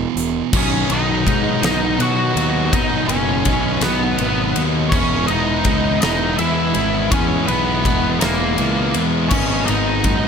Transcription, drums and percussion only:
0.17 closed hi-hat medium
0.53 kick loud
0.53 crash loud
0.90 ride medium
1.27 kick medium
1.27 ride medium
1.63 snare loud
1.63 ride medium
2.00 ride medium
2.37 ride medium
2.73 kick loud
2.73 ride loud
3.09 ride medium
3.45 kick medium
3.45 ride medium
3.81 snare medium
3.81 ride medium
4.18 ride medium
4.56 ride medium
4.92 kick loud
4.92 crash loud
5.28 ride medium
5.65 kick medium
5.65 ride medium
6.02 snare loud
6.02 ride medium
6.39 ride medium
6.74 ride medium
7.12 kick loud
7.12 ride medium
7.48 ride medium
7.85 kick medium
7.85 ride medium
8.21 snare loud
8.21 ride medium
8.58 ride medium
8.94 ride medium
9.31 kick loud
9.31 crash loud
9.68 ride medium
10.04 kick medium
10.04 ride medium

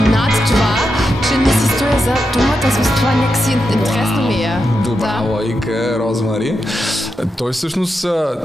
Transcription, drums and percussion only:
0.06 kick loud
0.30 closed hi-hat medium
0.52 kick loud
0.52 snare loud
0.76 closed hi-hat medium
0.99 kick loud
1.22 closed hi-hat medium
1.45 kick medium
1.45 snare medium
1.69 closed hi-hat medium
1.92 kick medium
2.15 closed hi-hat medium
2.39 kick medium
2.39 snare medium
2.63 snare soft
2.74 floor tom medium
2.85 kick medium
2.85 crash medium

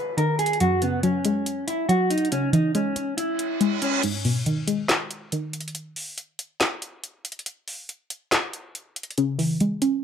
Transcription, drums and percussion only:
0.18 closed hi-hat medium
0.39 closed hi-hat medium
0.46 closed hi-hat medium
0.53 closed hi-hat soft
0.60 closed hi-hat medium
0.82 closed hi-hat medium
1.03 closed hi-hat medium
1.25 closed hi-hat medium
1.46 closed hi-hat medium
1.68 closed hi-hat medium
1.89 closed hi-hat medium
2.11 closed hi-hat medium
2.18 closed hi-hat medium
2.25 closed hi-hat soft
2.32 closed hi-hat medium
2.53 closed hi-hat medium
2.75 closed hi-hat medium
2.96 closed hi-hat medium
3.18 closed hi-hat medium
3.39 closed hi-hat medium
3.61 closed hi-hat medium
3.82 closed hi-hat medium
4.03 closed hi-hat medium
4.03 crash loud
4.25 open hi-hat medium
4.46 closed hi-hat medium
4.68 closed hi-hat medium
4.89 snare loud
4.89 clap medium
4.89 closed hi-hat medium
5.11 closed hi-hat medium
5.32 closed hi-hat medium
5.53 closed hi-hat medium
5.61 closed hi-hat medium
5.68 closed hi-hat soft
5.75 closed hi-hat medium
5.96 open hi-hat medium
6.18 closed hi-hat medium
6.39 closed hi-hat medium
6.60 snare loud
6.60 clap medium
6.60 closed hi-hat medium
6.82 closed hi-hat medium
7.04 closed hi-hat medium
7.25 closed hi-hat medium
7.32 closed hi-hat medium
7.39 closed hi-hat soft
7.46 closed hi-hat medium
7.68 open hi-hat medium
7.89 closed hi-hat medium
8.10 closed hi-hat medium
8.32 snare loud
8.32 clap loud
8.32 closed hi-hat medium
8.53 closed hi-hat medium
8.75 closed hi-hat medium
8.96 closed hi-hat medium
9.03 closed hi-hat medium
9.11 closed hi-hat soft
9.18 closed hi-hat medium
9.39 open hi-hat medium
9.60 closed hi-hat medium
9.82 closed hi-hat medium

